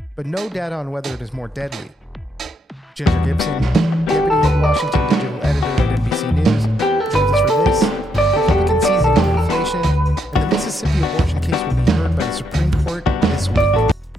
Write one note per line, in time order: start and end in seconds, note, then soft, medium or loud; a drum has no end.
0.37 closed hi-hat medium
1.04 closed hi-hat medium
1.72 closed hi-hat medium
2.40 closed hi-hat medium
3.06 3.36 E2 medium
3.06 3.25 G3 medium
3.06 3.25 B3 medium
3.06 3.24 D4 medium
3.06 3.24 F#4 medium
3.06 kick loud
3.06 closed hi-hat medium
3.25 muted clean electric guitar stroke soft
3.39 3.59 G3 medium
3.39 3.59 B3 medium
3.39 3.58 D4 medium
3.39 3.58 F#4 loud
3.39 closed hi-hat medium
3.59 3.72 B1 medium
3.59 muted clean electric guitar stroke soft
3.59 snare soft
3.75 4.03 E3 medium
3.75 snare loud
3.75 closed hi-hat medium
3.92 muted clean electric guitar stroke soft
4.07 4.26 G3 medium
4.07 4.26 B3 medium
4.07 4.25 D4 medium
4.07 4.25 F#4 medium
4.07 4.28 G4 medium
4.07 closed hi-hat medium
4.26 muted clean electric guitar stroke soft
4.30 4.45 A4 medium
4.41 4.71 D2 medium
4.41 4.63 B4 medium
4.41 muted clean electric guitar stroke soft
4.41 closed hi-hat medium
4.63 4.79 D5 medium
4.76 5.11 B4 medium
4.76 muted clean electric guitar stroke soft
4.76 closed hi-hat medium
4.94 5.08 G3 medium
4.94 5.09 B3 medium
4.94 5.09 D4 medium
4.94 5.09 F#4 medium
4.94 kick medium
5.09 5.28 G3 medium
5.09 5.28 B3 medium
5.09 5.28 D4 medium
5.09 5.27 F#4 medium
5.09 snare loud
5.09 closed hi-hat medium
5.28 muted clean electric guitar stroke soft
5.44 5.60 D2 medium
5.44 muted clean electric guitar stroke soft
5.44 open hi-hat medium
5.63 5.78 B3 soft
5.63 5.78 D4 soft
5.63 5.78 F#4 medium
5.78 6.06 A1 medium
5.78 5.96 E3 medium
5.78 5.97 B3 medium
5.78 5.96 C4 medium
5.78 5.95 G4 medium
5.78 kick loud
5.78 closed hi-hat medium
5.97 muted clean electric guitar stroke medium
6.11 6.30 E3 medium
6.11 6.30 B3 medium
6.11 6.30 C4 medium
6.11 6.30 G4 medium
6.11 closed hi-hat medium
6.31 6.43 E2 medium
6.31 muted clean electric guitar stroke medium
6.45 6.74 A2 medium
6.45 snare loud
6.45 closed hi-hat medium
6.64 muted clean electric guitar stroke soft
6.79 6.98 E3 medium
6.79 6.99 B3 medium
6.79 6.98 C4 medium
6.79 6.97 G4 medium
6.79 7.00 G4 medium
6.79 closed hi-hat medium
6.99 7.14 A4 medium
6.99 muted clean electric guitar stroke soft
7.13 7.42 G1 medium
7.13 7.32 B4 medium
7.13 muted clean electric guitar stroke soft
7.13 closed hi-hat medium
7.34 7.47 D5 medium
7.47 7.81 A4 medium
7.47 muted clean electric guitar stroke soft
7.47 closed hi-hat medium
7.66 7.80 E3 medium
7.66 7.82 B3 medium
7.66 7.82 C4 medium
7.66 7.81 G4 medium
7.66 kick medium
7.81 8.00 E3 medium
7.81 8.01 B3 medium
7.81 8.00 C4 medium
7.81 8.00 G4 medium
7.81 snare loud
7.81 closed hi-hat medium
8.01 muted clean electric guitar stroke soft
8.14 8.30 G1 medium
8.14 8.35 D5 medium
8.14 muted clean electric guitar stroke soft
8.14 open hi-hat medium
8.34 8.49 B3 soft
8.34 8.49 C4 soft
8.34 8.49 G4 medium
8.34 8.50 A4 medium
8.48 8.77 E1 medium
8.48 8.68 G3 medium
8.48 8.68 B3 medium
8.48 8.68 D4 medium
8.48 8.67 F#4 medium
8.48 8.68 G4 medium
8.48 kick loud
8.48 closed hi-hat medium
8.68 8.83 A4 medium
8.68 muted clean electric guitar stroke soft
8.82 9.01 G3 medium
8.82 9.01 B3 medium
8.82 9.01 D4 medium
8.82 9.00 F#4 medium
8.82 9.02 D5 medium
8.82 closed hi-hat medium
9.00 9.13 B1 medium
9.00 9.19 A4 medium
9.00 muted clean electric guitar stroke soft
9.16 9.45 E2 medium
9.16 9.37 G4 medium
9.16 snare loud
9.16 closed hi-hat medium
9.34 9.52 A4 medium
9.34 muted clean electric guitar stroke soft
9.49 9.68 G3 medium
9.49 9.68 B3 medium
9.49 9.68 D4 medium
9.49 9.67 F#4 medium
9.49 10.17 B4 medium
9.49 closed hi-hat medium
9.68 muted clean electric guitar stroke soft
9.83 10.13 D2 medium
9.83 muted clean electric guitar stroke soft
9.83 closed hi-hat medium
10.17 muted clean electric guitar stroke soft
10.17 closed hi-hat medium
10.36 10.49 G3 medium
10.36 10.50 B3 medium
10.36 10.51 D4 medium
10.36 10.51 F#4 medium
10.36 kick medium
10.51 10.70 G3 medium
10.51 10.70 B3 medium
10.51 10.69 D4 medium
10.51 10.68 F#4 medium
10.51 snare loud
10.51 closed hi-hat medium
10.70 muted clean electric guitar stroke soft
10.85 11.01 D2 medium
10.85 muted clean electric guitar stroke soft
10.85 open hi-hat medium
11.03 11.24 B3 soft
11.03 11.23 D4 soft
11.03 11.23 F#4 medium
11.19 11.48 E1 medium
11.19 kick loud
11.19 closed hi-hat medium
11.37 muted clean electric guitar stroke soft
11.52 11.71 G3 medium
11.52 11.71 B3 medium
11.52 11.71 D4 loud
11.52 11.70 F#4 loud
11.52 closed hi-hat medium
11.71 11.84 B1 medium
11.71 muted clean electric guitar stroke soft
11.87 12.15 E2 medium
11.87 snare loud
11.87 closed hi-hat medium
12.05 muted clean electric guitar stroke soft
12.20 12.39 G3 medium
12.20 12.38 B3 medium
12.20 12.38 D4 medium
12.20 12.37 F#4 medium
12.20 closed hi-hat medium
12.38 muted clean electric guitar stroke soft
12.54 12.83 D2 medium
12.54 muted clean electric guitar stroke soft
12.54 closed hi-hat medium
12.73 kick medium
12.87 muted clean electric guitar stroke soft
12.87 closed hi-hat medium
13.06 13.20 G3 medium
13.06 13.20 B3 medium
13.06 13.21 D4 medium
13.06 13.22 F#4 medium
13.06 kick medium
13.21 13.39 E1 medium
13.21 13.40 G3 medium
13.21 13.40 B3 medium
13.21 13.39 D4 medium
13.21 13.39 F#4 medium
13.21 snare loud
13.21 closed hi-hat medium
13.40 13.54 F#1 medium
13.40 muted clean electric guitar stroke soft
13.54 13.73 G1 medium
13.54 13.75 D5 medium
13.54 muted clean electric guitar stroke soft
13.54 kick medium
13.54 closed hi-hat medium
13.74 13.88 A1 medium
13.74 13.88 B3 soft
13.74 13.89 D4 soft
13.74 13.89 F#4 soft
13.74 13.90 A4 medium
13.89 13.92 E3 medium